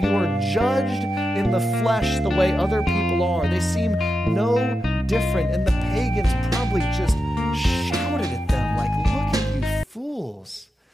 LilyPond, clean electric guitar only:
\new Staff \with { instrumentName = "Clean electric guitar" } { \time 5/8 \key g \phrygian \tempo 4 = 106 d'4 c'4 d'8~ | d'8 bes8 c'8 d'4 | f'4 ees'4 f'8~ | f'8 c'8 ees'8 f'4 |
d'4 c'4 d'8~ | d'8 bes8 c'8 d'4 | ees'4 d'4 ees'8 | }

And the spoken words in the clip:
You are judged in the flesh the way other people are. They seem no different. And the pagans probably just shouted at them, like, Look at you fools.